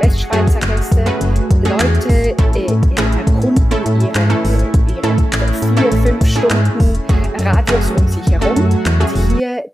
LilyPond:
<<
  \new Staff \with { instrumentName = "Analog synth pad" } { \time 4/4 \key fis \minor \tempo 4 = 102 <a fis' gis'>1 | <cis' e'>1~ | <cis' e'>1 | <fis fis'>1 | }
  \new Staff \with { instrumentName = "Synth pluck" } { \time 4/4 \key fis \minor r8 <a cis' fis' gis'>8. r8 <a cis' fis' b'>8. r16 <a cis' fis' gis'>8. r8 | <a cis' e' a'>8. r16 <a cis' e' gis'>8. r8 <a cis' e' a'>8. r16 <a cis' e' a'>8. | r8 <a cis' e' a'>8. r8 <a cis' e' a'>8. r16 <a cis' e' gis'>8. r8 | <a cis' fis' gis'>8. r16 <a cis' fis' gis'>8. r8 <a cis' fis' a'>8. r16 <a cis' fis' gis'>8. | }
  \new Staff \with { instrumentName = "FM bass" } { \clef bass \time 4/4 \key fis \minor fis,,8 fis,8 fis,,8 fis,8 fis,,8 fis,8 e,8 gis,,8 | a,,8 a,8 a,,8 a,8 a,,8 a,8 gis,8 gis,,8 | a,,8 a,8 a,,8 a,8 a,,8 a,8 gis,8 e,,8 | fis,,8 fis,8 fis,,8 fis,8 fis,,8 fis,8 e,8 e,,8 | }
  \new DrumStaff \with { instrumentName = "Drums" } \drummode { \time 4/4 <hh bd>16 hh16 hh16 <hh bd>16 <hc hh>16 hh16 <hh bd>16 hh16 hh16 hh16 <hh bd>16 hh16 <hc hh>16 hh16 <hho bd>16 hh16 | <hh bd>16 hh16 hh16 <hh bd>16 <hc hh>16 hh16 <hh bd>16 hh16 <hh bd>16 hh16 hh16 hh16 <hc hh>16 hh16 hho16 hh16 | <hh bd>16 hh16 hh16 <hh bd>16 <hc hh>16 hh16 hh16 hh16 hh16 hh16 <hh bd>16 hh16 <hc hh>16 hh16 <hho bd>16 hh16 | <hh bd>16 hh16 hh16 <hh bd>16 <hc hh>16 hh16 <hh bd>16 hh16 <hh bd>16 hh16 hh16 hh16 <hc hh>16 hh16 hho16 hh16 | }
>>